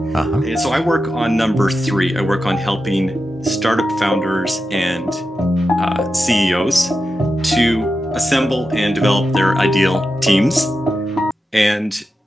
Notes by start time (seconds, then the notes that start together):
Already playing: D#2 D#4
0.24 G4
0.55 F5
0.88 G4
1.21 D#4
1.54 C3
1.87 D#4
2.21 A#4
2.52 G5
2.85 A#4
3.15 D#4
3.46 G#2 D#5
3.78 D#4 A#5
4.12 C5
4.45 D#5
4.74 C#5
5.08 D#4 D#5
5.38 F2 D#5
5.70 D#4 G#5
5.99 C5
6.30 D#5
6.60 C#5
6.90 D#4 D#5
7.20 D#2 D#5
7.51 D#4 F5
7.82 G4
8.11 D#5
8.43 C#5
8.71 D#4 D#5
9.01 C3 D#5
9.34 D#4 A#5
9.63 G4
9.95 D#5
10.26 C#5
10.56 D#4 D#5
10.86 G#2 D#5
11.16 D#4 A#5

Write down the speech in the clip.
Uh-huh. And so I work on number three. I work on helping startup founders and uh, CEOs to assemble and develop their ideal teams. And